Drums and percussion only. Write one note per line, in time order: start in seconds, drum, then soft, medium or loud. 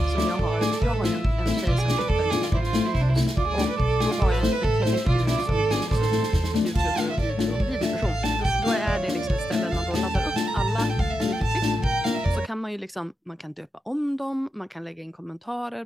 0.18 snare medium
0.29 snare soft
0.39 kick medium
0.61 snare medium
0.71 snare medium
0.82 kick medium
1.04 snare medium
1.25 kick medium
1.46 snare medium
1.57 snare medium
1.67 kick medium
1.88 snare medium
1.99 snare soft
2.10 kick medium
2.31 snare medium
2.42 snare medium
2.52 kick medium
2.64 snare soft
2.73 snare medium
2.95 kick medium
2.95 snare soft
3.16 snare medium
3.27 snare medium
3.37 kick medium
3.58 snare medium
3.80 kick medium
4.00 snare medium
4.11 snare medium
4.22 kick medium
4.33 snare soft
4.43 snare medium
4.64 kick medium
4.85 snare medium
4.96 snare medium
5.07 kick medium
5.17 snare soft
5.27 snare medium
5.38 snare soft
5.49 kick medium
5.71 snare medium
5.81 snare medium
5.91 kick medium
5.91 snare soft
6.02 snare soft
6.12 snare medium
6.23 snare medium
6.33 kick medium
6.33 snare medium
6.44 snare medium
6.54 snare medium
6.65 snare medium
6.75 kick medium
6.75 crash medium
6.96 snare medium
7.18 kick medium
7.18 snare soft
7.39 snare medium
7.60 kick medium
7.81 snare medium
8.03 kick medium
8.24 snare medium
8.45 kick medium
8.66 snare medium
8.87 kick medium
9.08 snare medium
9.30 kick medium
9.51 snare medium
9.73 kick medium
9.73 snare soft
9.94 snare medium
10.15 kick medium
10.36 snare medium
10.57 kick medium
10.78 snare medium
10.99 kick medium
11.20 snare medium
11.41 kick medium
11.62 snare medium
11.84 kick medium
12.05 snare medium
12.26 kick medium